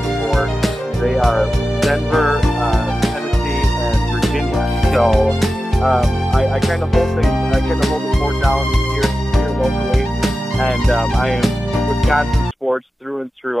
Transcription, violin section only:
0.00 0.49 F5 medium
0.50 0.79 D#5 medium
0.80 0.94 C5 medium
0.94 2.14 D5 medium
2.13 2.88 A5 loud
2.89 3.19 G5 medium
3.19 3.33 D#5 loud
3.34 4.09 A#5 loud
4.09 4.39 A5 loud
4.40 4.54 F5 medium
4.54 5.25 G5 loud
5.29 5.44 F5 medium
5.43 5.73 A5 medium
5.74 6.94 G5 medium
7.24 7.66 G5 medium
7.68 8.13 A#5 medium
8.13 8.42 C6 medium
8.43 8.99 C6 loud
9.03 9.48 A#5 medium
9.62 10.04 G5 medium
10.06 10.52 A#5 medium
10.52 10.83 C6 loud
10.81 11.13 A#5 loud
11.11 11.42 G5 loud
11.41 11.72 D5 medium
11.72 12.48 A#5 medium
12.46 12.51 A5 medium

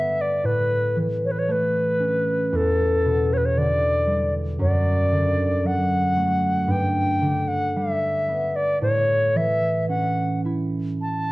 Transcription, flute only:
0.00 0.23 E5 medium
0.21 0.47 D5 medium
0.46 0.98 B4 medium
1.25 1.33 C#5 medium
1.31 1.40 B4 soft
1.39 1.53 C#5 medium
1.51 2.57 B4 medium
2.56 3.35 A4 medium
3.33 3.39 C#5 medium
3.37 3.47 B4 medium
3.45 3.59 C#5 medium
3.58 4.34 D5 medium
4.61 5.68 D5 medium
5.67 6.72 F#5 medium
6.71 7.50 G5 medium
7.48 7.78 F#5 medium
7.77 8.58 E5 medium
8.56 8.82 D5 medium
8.82 9.38 C#5 medium
9.37 9.88 E5 medium
9.89 10.41 F#5 medium
11.01 11.32 A5 medium

